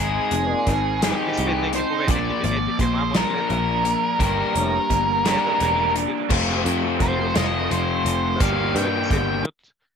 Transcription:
Already playing: G#1 G#3 C4 D#4 G#4
0.31 F1 G#3 C4 D#4, closed hi-hat
0.67 G#1 C4 D#4, kick, closed hi-hat
1.02 C4 D#4 G4 G#4, snare, closed hi-hat
1.37 C2, closed hi-hat
1.73 C4 D#4 C5, closed hi-hat
2.08 A#1 A#2 F3 A#3 D4 D5, kick, closed hi-hat
2.44 G#1 F3 A#3 D5, closed hi-hat
2.79 A#1 F3 A#3 C5, kick, closed hi-hat
3.14 F3 A#3 D4 A#4, snare, closed hi-hat
3.49 A#1 A#4, closed hi-hat
3.84 F3 A#3 D4, closed hi-hat
4.19 G1 G2 A#3 D4 G4 A#4, kick, closed hi-hat
4.55 F1 G3 A#3 D4, closed hi-hat
4.90 G1 A#3 D4, kick, closed hi-hat
5.25 A#3 D4 G4, snare, closed hi-hat
5.60 E1 A#4, closed hi-hat
5.95 A#3 D4, closed hi-hat
6.29 F1 F2 C3 F3 A3 C4 F4, kick, crash
6.65 F2, closed hi-hat
7.00 F1 C5, kick, closed hi-hat
7.34 F1 F2 C3 F3 A3 C4 F4 D#5, snare, closed hi-hat
7.71 F1 C5, closed hi-hat
8.05 F1, closed hi-hat
8.39 G1 G2 D3 G3 A#3 D4 G4 F5, kick, closed hi-hat
8.75 G2 G5, closed hi-hat
9.10 G1 G5, kick, closed hi-hat

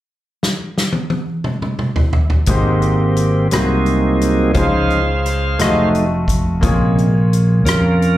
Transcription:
0.43 snare
0.78 snare
0.93 high tom
1.10 high tom
1.44 mid tom
1.62 mid tom
1.79 mid tom
1.96 floor tom
2.13 floor tom
2.30 floor tom
2.46 G#1 G#2 G#3 A#3 C4 D#4 G4 C5, kick, closed hi-hat
2.82 closed hi-hat
3.17 closed hi-hat
3.51 C2 C3 F#3 G#3 A#3 C4 D#4 F#4 G#4 C5, cross-stick, closed hi-hat
3.86 closed hi-hat
4.21 closed hi-hat
4.54 C#2 C#3 F3 G#3 C#4 D#4 F4 G#4 C5 F5, kick, closed hi-hat
4.90 closed hi-hat
5.26 cross-stick, closed hi-hat
5.59 F1 F#3 A3 D#4 F4 F#4 D#5, cross-stick, closed hi-hat
5.95 closed hi-hat
6.28 kick, closed hi-hat
6.61 A#1 A#2 C3 C#3 G#3 A#3 F4 G#4 C#5, kick, closed hi-hat
6.98 closed hi-hat
7.33 closed hi-hat
7.65 F2 C#4 F4 A#4, cross-stick, closed hi-hat
8.02 closed hi-hat

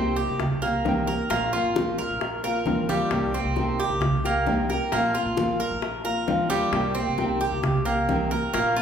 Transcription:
Already playing: C2 C3 D#3 A#3 C4 G4
0.16 G4, high bongo, high conga
0.29 C2
0.40 muted nylon-string guitar stroke, high bongo, high conga, low conga
0.62 A#3 C4 G4, high bongo, high conga
0.85 C3 D#3 A#3 C4 G4, high bongo, low bongo, high conga
1.07 A#3 C4 G4 A#4, high bongo
1.30 A#1 F3 A#3 C4 F4, high bongo
1.53 A#3 C4 F4, high conga
1.65 A#1
1.76 F3 A#3 C4 F4, high bongo, high conga
1.98 A#4, high bongo, high conga
2.10 A#1
2.20 muted nylon-string guitar stroke, high bongo, high conga
2.43 A#3 C4 F4 A#4, high bongo, high conga
2.65 F3 A#3 C4 F4, high bongo, low bongo, high conga
2.89 G3 A#3 C4 F4, high bongo, high conga
3.10 C2 C3 D#3 A#3 C4 G4, high bongo, high conga
3.33 A#3 C4 G4, high conga
3.45 C2
3.56 C3 D#3 A#3 C4 G4, high bongo, high conga
3.79 G4, high bongo, high conga
3.90 C2
4.01 muted nylon-string guitar stroke, high bongo, high conga, low conga
4.24 A#3 C4 G4, high bongo, high conga
4.46 C3 D#3 A#3 C4 G4, high bongo, low bongo, high conga
4.70 A#3 C4 G4 A#4, high bongo
4.92 A#1 F3 A#3 C4 F4, high bongo, high conga
5.15 A#3 C4 F4, high conga
5.25 A#1
5.37 F3 A#3 C4 F4, high bongo, high conga
5.59 A#4, high bongo, high conga
5.71 A#1
5.82 muted nylon-string guitar stroke, high bongo, high conga
6.04 A#3 C4 F4 A#4, high bongo, high conga
6.27 F3 A#3 C4 F4, high bongo, low bongo, high conga
6.50 G3 A#3 C4 F4, high bongo, high conga
6.71 C2 C3 D#3 A#3 C4 G4, high bongo, high conga
6.95 A#3 C4 G4, high conga
7.07 C2
7.18 C3 D#3 A#3 C4 G4, high bongo, high conga
7.40 G4, high bongo, high conga
7.51 C2
7.63 muted nylon-string guitar stroke, high bongo, high conga, low conga
7.85 A#3 C4 G4, high bongo, high conga
8.08 C3 D#3 A#3 C4 G4, high bongo, low bongo, high conga
8.31 A#3 C4 G4 A#4, high bongo
8.53 A#1 F3 A#3 C4 F4, high bongo, high conga
8.76 A#3 C4 F4, high conga

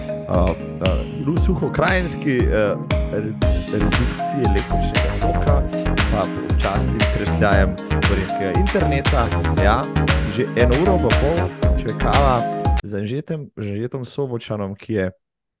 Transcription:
Already playing: D#2 C#3 D#3 G#3 A#3 C#4 G#4
0.09 D#5
0.34 D#3 A#3 C#4 G#4 C#5, kick
0.47 finger snap
0.59 D#3 A#3 C#4 G#4
0.85 D#3 A#3 C#4 G#4, finger snap, kick
1.36 D#3 A#3 C#4 F4, kick
1.62 D#3 A#3 C#4 A#4
1.88 finger snap, kick
2.01 D#3 A#3 C#4 G#4
2.39 D#3 A#3 C#4 G#4, kick
2.65 D#3 A#3 C#4 F4
2.90 D#3 A#3 C#4 G#4 D#5, finger snap, kick
3.42 F1 F3 C4 D#4 G#4 D#5, kick, closed hi-hat, crash
3.55 C4
3.67 F3 C4 D#4 G#4, closed hi-hat
3.80 F1 F3 C4 D#4 G#4
3.93 G#1, kick, clap, closed hi-hat
4.06 F3
4.19 C4 F5, closed hi-hat
4.32 D#4
4.44 G#4 G#5, kick, closed hi-hat
4.58 F5, clap
4.70 F1 F3 F5, closed hi-hat
4.83 C4
4.96 D#5, kick, clap, closed hi-hat
5.09 G#1 G#4
5.21 G1 F5, closed hi-hat
5.34 F#1 F3
5.47 F1 F3 C4 D#4 A#4 D#5, kick, closed hi-hat
5.60 C4
5.72 F3 C4 D#4 G#4 D#5, closed hi-hat
5.85 F1 F3 C4 D#4 G#4
5.98 G#1, kick, clap, closed hi-hat
6.11 F3
6.24 C4, closed hi-hat
6.37 D#4
6.49 G#4, kick, closed hi-hat
6.62 F5, clap
6.75 C2 F3, closed hi-hat
6.88 F3 C4 D#4 G#4
7.01 D#5, kick, clap, closed hi-hat
7.14 G#4
7.26 E2 F5, closed hi-hat
7.39 F3
7.52 D#2 D#3 G#3 C#4 D#4 G#4 A#4 D#5, kick, closed hi-hat
7.65 A#3
7.78 G#3 C#4 D#4 A#4, closed hi-hat
7.90 D#2 G#3 C#4 D#4 G#4 A#4
8.03 F2, kick, clap, closed hi-hat
8.16 D#3
8.29 A#3 F5, closed hi-hat
8.42 C#4
8.55 G#4 G#5, kick, closed hi-hat
8.68 D#5, clap
8.80 D#2 D#3 F5, closed hi-hat
8.93 A#3
9.06 kick, clap, closed hi-hat
9.19 F2 G#4
9.32 F2 D#5, closed hi-hat
9.44 E2 D#3
9.57 D#2 D#3 G#3 C#4 D#4 A#4 D#5, kick, closed hi-hat
9.70 A#3
9.83 G#3 C#4 D#4 A#4, closed hi-hat
9.95 D#2 G#3 C#4 D#4 G#4 A#4
10.09 D#2 C#5, kick, clap, closed hi-hat
10.21 D#3
10.34 A#3, closed hi-hat
10.47 C#4
10.60 D#3 G#4 D#5, kick, closed hi-hat
10.72 D#5, clap
10.85 D#2 D#3 F5, closed hi-hat
10.98 G#3 A#3 C#4 D#4 A#4
11.11 D#2 D#5, kick, clap, closed hi-hat
11.24 G#4
11.37 F#2 D#5, closed hi-hat
11.50 D#3
11.62 F1 F3 G#3 D#4 F4 C5 D#5, kick, closed hi-hat
11.76 C4
11.88 G#3 D#4 F4 C5, closed hi-hat
12.01 F1 G#3 D#4 F4 G#4 C5
12.14 G#1, kick, clap, closed hi-hat
12.27 F3
12.39 C4 F5, closed hi-hat
12.53 D#4
12.65 G#4 G#5, kick, closed hi-hat

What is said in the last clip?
uh, uh, suhokrajinski uh, re, redukciji električnega toka, pa občasnim tresljajem gorenskega interneta, ja, si že eno uro pa pol čekava z Anžetom, Anžetom Sobočanom, ki je,